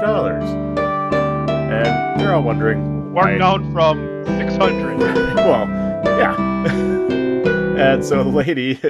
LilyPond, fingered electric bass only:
\new Staff \with { instrumentName = "Fingered electric bass" } { \clef bass \time 6/8 \key c \lydian \tempo 4. = 57 d,4. d,4. | d,4. d,4. | c,4 c8 c,4 c,8 | c,4 c8 c,4 c,8 | }